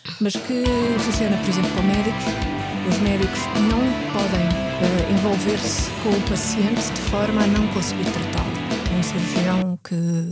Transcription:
0.35 snare
0.65 picked electric bass E1, distorted electric guitar E3 G3 B3 E4, overdriven electric guitar B3 B4, kick, open hi-hat
0.81 picked electric bass E1, distorted electric guitar E3 G3 B3 E4, overdriven electric guitar C4 C5
0.97 picked electric bass E1, distorted electric guitar E3 G3 B3 E4, overdriven electric guitar D4 D5, snare, open hi-hat
1.12 picked electric bass D2, distorted electric guitar D3 F#3, overdriven electric guitar E4 E5, kick
1.16 distorted electric guitar A3 D4
1.29 picked electric bass D2, distorted electric guitar D3 F#3 A3 D4, open hi-hat
1.44 picked electric bass D3, distorted electric guitar D3 F#3 A3
1.48 distorted electric guitar D4
1.53 overdriven electric guitar D4 D5
1.61 picked electric bass D2, distorted electric guitar A3 D4, snare, open hi-hat
1.65 distorted electric guitar D3 F#3
1.77 picked electric bass D2, distorted electric guitar D3 F#3 A3, overdriven electric guitar G3 G4, kick
1.81 distorted electric guitar D4
1.94 picked electric bass C2, distorted electric guitar C3 G3 C4 E4, kick, open hi-hat
2.10 picked electric bass C2, distorted electric guitar C3 G3 C4 E4
2.26 picked electric bass A1, distorted electric guitar C3 G3 C4 E4, snare, open hi-hat
2.42 picked electric bass G1, distorted electric guitar G2 D3 G3 B3 D4, kick
2.57 picked electric bass G1, distorted electric guitar D3 G3 B3 D4, open hi-hat
2.61 distorted electric guitar G2
2.73 picked electric bass G2, distorted electric guitar G2 D3 G3
2.77 distorted electric guitar B3 D4
2.89 picked electric bass G1, distorted electric guitar B3 D4, snare, open hi-hat
2.93 distorted electric guitar G2 D3 G3
3.06 picked electric bass G1, distorted electric guitar G2 D3 G3 B3 D4, kick
3.22 picked electric bass E1, distorted electric guitar E3 G3 B3 E4, overdriven electric guitar B3 B4, kick, open hi-hat
3.37 picked electric bass E1, distorted electric guitar E3 B3 E4, overdriven electric guitar C4 C5
3.41 distorted electric guitar G3
3.53 picked electric bass E1, distorted electric guitar E3 G3 B3, overdriven electric guitar D4 D5, snare, open hi-hat
3.57 distorted electric guitar E4
3.69 picked electric bass D2, distorted electric guitar D3 F#3, overdriven electric guitar E4 E5, kick
3.73 distorted electric guitar A3 D4
3.85 picked electric bass D2, distorted electric guitar A3 D4, open hi-hat
3.90 distorted electric guitar D3 F#3
4.01 picked electric bass D3, distorted electric guitar D3 F#3 A3 D4
4.09 overdriven electric guitar D4 D5
4.18 picked electric bass D2, distorted electric guitar D3 F#3 A3 D4, snare, open hi-hat
4.33 picked electric bass D2, distorted electric guitar D3 F#3 A3 D4, overdriven electric guitar E4 E5, kick
4.51 picked electric bass C2, distorted electric guitar C3 G3 C4 E4, kick, open hi-hat
4.66 picked electric bass C2, distorted electric guitar C3 G3 C4 E4
4.82 picked electric bass C2, distorted electric guitar C3 G3 C4 E4, snare, open hi-hat
4.99 picked electric bass G1, distorted electric guitar G2 D3 G3 B3 D4, kick
5.14 picked electric bass G1, distorted electric guitar G2 D3 G3 B3 D4, snare
5.30 picked electric bass G2, distorted electric guitar G2 D3 G3, snare
5.34 distorted electric guitar B3 D4
5.45 picked electric bass G1, distorted electric guitar D4, snare
5.49 distorted electric guitar G2 D3 G3 B3
5.62 picked electric bass G1, distorted electric guitar G2 D3, snare
5.66 distorted electric guitar G3 B3 D4
5.79 picked electric bass E1, distorted electric guitar E3 G3 B3, kick, crash
5.83 distorted electric guitar E4
5.94 picked electric bass E1, distorted electric guitar G3 B3 E4, open hi-hat
5.99 distorted electric guitar E3
6.10 picked electric bass E1, distorted electric guitar E3 G3 B3, snare, open hi-hat
6.14 distorted electric guitar E4
6.27 picked electric bass D2, distorted electric guitar D3 F#3 A3, kick, open hi-hat
6.32 distorted electric guitar D4
6.41 picked electric bass D2, distorted electric guitar D4, open hi-hat
6.46 distorted electric guitar D3 F#3 A3
6.59 picked electric bass D2, distorted electric guitar D3, open hi-hat
6.63 distorted electric guitar F#3 A3 D4
6.74 picked electric bass D2, distorted electric guitar D4, snare, open hi-hat
6.78 distorted electric guitar D3 F#3 A3
6.90 picked electric bass B1, distorted electric guitar D3 F#3 A3, open hi-hat
6.94 distorted electric guitar D4
7.07 picked electric bass C2, distorted electric guitar C3 G3 C4 E4, kick, open hi-hat
7.24 picked electric bass C2, distorted electric guitar G3 C4 E4, open hi-hat
7.28 distorted electric guitar C3
7.40 picked electric bass G1, distorted electric guitar C3 G3 C4 E4, snare, open hi-hat
7.56 picked electric bass G1, distorted electric guitar G2 D3 G3, kick, open hi-hat
7.60 distorted electric guitar B3 D4
7.72 picked electric bass G1, distorted electric guitar G2 D3 G3 B3 D4, open hi-hat
7.89 picked electric bass G2, distorted electric guitar G2 D3 G3 B3 D4, open hi-hat
8.05 picked electric bass G1, distorted electric guitar G2 D3 G3 B3 D4, snare, open hi-hat
8.21 picked electric bass G1, distorted electric guitar G2 D3 G3 B3 D4, open hi-hat
8.37 picked electric bass E1, distorted electric guitar E3 G3 B3 E4, kick, open hi-hat
8.53 picked electric bass E1, distorted electric guitar E3 G3 B3 E4, open hi-hat
8.69 picked electric bass E1, distorted electric guitar E3 G3 B3 E4, snare, open hi-hat
8.86 picked electric bass D2, distorted electric guitar D3 F#3 A3 D4, kick, open hi-hat
9.02 picked electric bass D2, distorted electric guitar D3 F#3 A3 D4, open hi-hat
9.18 picked electric bass D2, distorted electric guitar D3 F#3 A3 D4, open hi-hat
9.34 picked electric bass D2, distorted electric guitar D3 F#3 A3 D4, snare, open hi-hat
9.49 picked electric bass B1, distorted electric guitar D3 F#3 A3 D4, open hi-hat

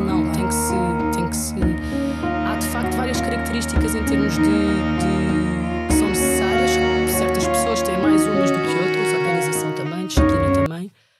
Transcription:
Already playing: cello D#2
0.09 nylon-string guitar D#4
0.38 accordion A#4, frame drum
0.69 nylon-string guitar F4
0.99 nylon-string guitar D#4, frame drum
1.32 frame drum
1.59 cello D#2 D#4, woodwind section A#2 F#3 A#4, nylon-string guitar D#4, frame drum
1.92 nylon-string guitar C#4
2.23 nylon-string guitar F4
2.54 frame drum
2.84 nylon-string guitar F#4
3.15 cello C#4, nylon-string guitar F4, frame drum
3.74 cello D#2 D#4, woodwind section D#3, nylon-string guitar D#4, frame drum
4.06 nylon-string guitar C#4
4.36 nylon-string guitar D#4
4.68 frame drum
4.98 nylon-string guitar F4
5.29 nylon-string guitar D#4, frame drum
5.59 cello F4
5.88 cello D#2 F#4, woodwind section F#3 C#4, nylon-string guitar D#4, frame drum
6.20 nylon-string guitar C#4
6.51 nylon-string guitar F5
6.82 accordion A#4, frame drum
7.13 nylon-string guitar F#4, accordion C#5
7.42 nylon-string guitar F4, cello F4, accordion C#5, frame drum
8.03 woodwind section D#3, nylon-string guitar D#4, cello F#4, accordion D#5
8.34 nylon-string guitar C#4
8.64 nylon-string guitar D#4, accordion B4
8.96 accordion A#4
9.25 nylon-string guitar F5
9.55 nylon-string guitar D#4
9.85 cello D#4
10.15 cello F#2, woodwind section C#3 A#3 A#4, nylon-string guitar D#4, accordion C#5, frame drum
10.48 nylon-string guitar C#4, frame drum

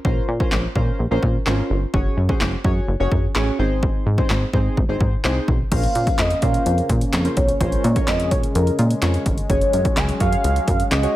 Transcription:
0.05 analog synth bass A#1, synth keys C#4 F4 A#4 C5, kick
0.28 analog synth bass A#2
0.40 synth keys C#4 F4 A#4 C5, kick
0.52 analog synth bass A#1, snare, clap
0.75 analog synth bass A#2, synth keys C#4 F4 A#4 C5, kick
0.99 analog synth bass A#1
1.11 analog synth bass A#1, synth keys C#4 F4 A#4 C5
1.23 analog synth bass A#2, kick
1.46 analog synth bass G#1, synth keys C#4 F4 A#4 C5, snare, clap
1.70 analog synth bass G1
1.93 analog synth bass F#1, synth keys C#4 F#4 G#4 C#5, kick
2.17 analog synth bass F#2
2.29 synth keys C#4 F#4 G#4 C5, kick
2.41 analog synth bass F#1, snare, clap
2.64 analog synth bass F#2, synth keys C#4 F#4 G#4 C#5, kick
2.88 analog synth bass F#1
3.00 analog synth bass F#1, synth keys C#4 F#4 G#4 C#5
3.12 analog synth bass F#2, kick
3.35 analog synth bass A1, synth keys C#4 F#4 G#4 C#5, snare, clap
3.59 analog synth bass G#1, synth keys C4 D#4 G#4 C5
3.83 kick
4.06 analog synth bass G#2
4.18 synth keys C4 D#4 G#4 C5, kick
4.30 analog synth bass G#1, snare, clap
4.53 analog synth bass G#2, synth keys C4 D#4 G#4 C5, kick
4.77 analog synth bass G#1, kick
4.89 analog synth bass G#1, synth keys C4 D#4 G#4 C5
5.00 analog synth bass G#2, kick
5.24 analog synth bass C2, synth keys C4 D#4 G#4 C5, snare, clap
5.48 analog synth bass B1, kick
5.71 analog synth bass A#1, analog synth pad C#3 A#3 C#4, synth keys C#4 F4 A#4 C5, soft synth lead F5, kick, closed hi-hat, crash
5.83 closed hi-hat
5.95 analog synth bass A#2, closed hi-hat
6.07 kick, closed hi-hat
6.18 analog synth bass F2, soft synth lead D#5, snare, clap, closed hi-hat
6.30 closed hi-hat
6.42 analog synth bass A#2, synth keys C#4 F4 A#4 C5, soft synth lead F5, kick, closed hi-hat
6.54 closed hi-hat
6.66 analog synth bass F2, closed hi-hat
6.78 closed hi-hat
6.89 analog synth bass A#2, kick, closed hi-hat
7.01 closed hi-hat
7.13 analog synth bass F2, snare, clap, closed hi-hat
7.25 synth keys C#4 F4 A#4 C5, closed hi-hat
7.37 analog synth bass B1, soft synth lead C#5, kick, closed hi-hat
7.49 closed hi-hat
7.60 analog synth bass A#1, analog synth pad G#3, synth keys C#4 F4 A#4 C5, kick, closed hi-hat
7.72 closed hi-hat
7.84 analog synth bass A#2, closed hi-hat
7.96 synth keys C#4 F4 A#4 C#5, kick, closed hi-hat
8.07 analog synth bass F2, soft synth lead D#5, snare, clap, closed hi-hat
8.20 closed hi-hat
8.31 analog synth bass A#2, soft synth lead C#5, kick, closed hi-hat
8.43 closed hi-hat
8.55 analog synth bass F2, soft synth lead A#4, closed hi-hat
8.67 closed hi-hat
8.79 analog synth bass A#2, closed hi-hat
8.91 closed hi-hat
9.02 analog synth bass F2, synth keys C#4 F4 A#4 C#5, snare, clap, closed hi-hat
9.14 closed hi-hat
9.26 analog synth bass G1, kick, closed hi-hat
9.38 closed hi-hat
9.49 analog synth bass F#1, analog synth pad F#3 C#4, synth keys C#4 F#4 G#4 C#5, soft synth lead C#5, kick, closed hi-hat
9.61 closed hi-hat
9.73 analog synth bass F#2, closed hi-hat
9.85 kick, closed hi-hat
9.97 analog synth bass C#2, soft synth lead G#5, snare, clap, closed hi-hat
10.09 closed hi-hat
10.20 analog synth bass F#2, synth keys C#4 F#4 G#4 C#5, soft synth lead F5, kick, closed hi-hat
10.32 closed hi-hat
10.44 analog synth bass C#2, closed hi-hat
10.56 closed hi-hat
10.68 analog synth bass F#2, kick, closed hi-hat
10.80 closed hi-hat
10.91 analog synth bass C#2, soft synth lead D#5, snare, clap, closed hi-hat
11.03 synth keys C#4 F#4 G#4 C#5, closed hi-hat

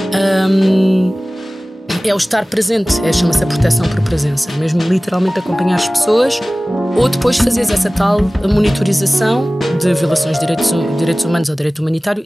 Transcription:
Already playing: grand piano F#3 G#3 C#4 D#4
0.61 grand piano B3, snare
0.67 grand piano D#4
0.95 brush sweep
1.89 brush sweep, snare
2.86 grand piano G#3 A#3 D4, upright bass G#3, brush sweep, snare
2.90 grand piano F4
3.14 upright bass F3
3.35 upright bass D3
3.60 upright bass A#2
3.83 upright bass G#2, brush sweep, snare
4.08 upright bass D2
4.49 snare
4.79 brush sweep, snare
5.28 grand piano A#5
5.45 grand piano D4 F4
5.52 grand piano G#5
5.76 grand piano F5, brush sweep, snare
6.01 grand piano D5
6.24 grand piano A#4
6.41 snare
6.47 grand piano G#4
6.66 grand piano F#3 A#3
6.73 grand piano C#4, brush sweep
6.78 grand piano F4
6.98 upright bass C#3
7.21 upright bass F3
7.39 upright bass A#3
7.56 upright bass G#3
7.68 upright bass F#3, brush sweep, snare
7.95 upright bass F3
8.18 upright bass F#3
8.35 upright bass G#3
8.51 upright bass D#3
8.64 upright bass C#3, grand piano A#3 D#4, brush sweep, snare
9.13 grand piano F#4
9.38 grand piano G#4
9.61 grand piano A#4, brush sweep, snare
9.86 grand piano C#5
10.09 grand piano D#5
10.34 grand piano F5
10.57 grand piano G#3 A#3 C#4 E4, brush sweep, snare

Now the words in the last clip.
um, é o estar presente, é, chama-se a proteção por presença, é mesmo literalmente acompanhar as pessoas ou depois fazeres essa tal monitorização de violações de direitos, direitos humanos ou direito humanitário